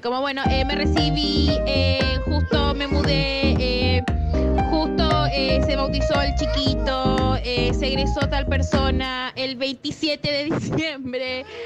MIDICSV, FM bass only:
0, 0, Header, 1, 2, 480
1, 0, Start_track
1, 0, Key_signature, -3, "major"
1, 0, Tempo, 517241
1, 424, Time_signature, 4, 2, 24, 8
1, 9754, End_track
2, 0, Start_track
2, 0, Title_t, "FM bass"
2, 0, Program_c, 0, 39
2, 424, Note_on_c, 0, 39, 101
2, 580, Note_off_c, 0, 39, 0
2, 784, Note_on_c, 0, 39, 89
2, 862, Note_off_c, 0, 39, 0
2, 905, Note_on_c, 0, 51, 107
2, 1061, Note_off_c, 0, 51, 0
2, 1265, Note_on_c, 0, 39, 97
2, 1420, Note_off_c, 0, 39, 0
2, 1624, Note_on_c, 0, 41, 95
2, 1780, Note_off_c, 0, 41, 0
2, 1866, Note_on_c, 0, 39, 101
2, 2022, Note_off_c, 0, 39, 0
2, 2104, Note_on_c, 0, 40, 96
2, 2260, Note_off_c, 0, 40, 0
2, 2344, Note_on_c, 0, 39, 114
2, 2500, Note_off_c, 0, 39, 0
2, 2704, Note_on_c, 0, 39, 99
2, 2782, Note_off_c, 0, 39, 0
2, 2825, Note_on_c, 0, 51, 107
2, 2981, Note_off_c, 0, 51, 0
2, 3184, Note_on_c, 0, 39, 96
2, 3340, Note_off_c, 0, 39, 0
2, 3544, Note_on_c, 0, 41, 86
2, 3700, Note_off_c, 0, 41, 0
2, 3786, Note_on_c, 0, 39, 92
2, 4024, Note_on_c, 0, 36, 104
2, 4038, Note_off_c, 0, 39, 0
2, 4336, Note_off_c, 0, 36, 0
2, 4623, Note_on_c, 0, 36, 89
2, 4702, Note_off_c, 0, 36, 0
2, 4745, Note_on_c, 0, 48, 111
2, 4901, Note_off_c, 0, 48, 0
2, 5104, Note_on_c, 0, 36, 100
2, 5260, Note_off_c, 0, 36, 0
2, 5465, Note_on_c, 0, 34, 95
2, 5620, Note_off_c, 0, 34, 0
2, 5706, Note_on_c, 0, 36, 89
2, 5944, Note_on_c, 0, 33, 91
2, 5958, Note_off_c, 0, 36, 0
2, 6100, Note_off_c, 0, 33, 0
2, 6184, Note_on_c, 0, 32, 104
2, 6340, Note_off_c, 0, 32, 0
2, 6544, Note_on_c, 0, 32, 94
2, 6622, Note_off_c, 0, 32, 0
2, 6665, Note_on_c, 0, 44, 113
2, 6821, Note_off_c, 0, 44, 0
2, 7025, Note_on_c, 0, 32, 87
2, 7180, Note_off_c, 0, 32, 0
2, 7384, Note_on_c, 0, 34, 91
2, 7540, Note_off_c, 0, 34, 0
2, 7626, Note_on_c, 0, 32, 100
2, 7782, Note_off_c, 0, 32, 0
2, 7864, Note_on_c, 0, 40, 83
2, 8020, Note_off_c, 0, 40, 0
2, 8104, Note_on_c, 0, 39, 102
2, 8328, Note_off_c, 0, 39, 0
2, 9754, End_track
0, 0, End_of_file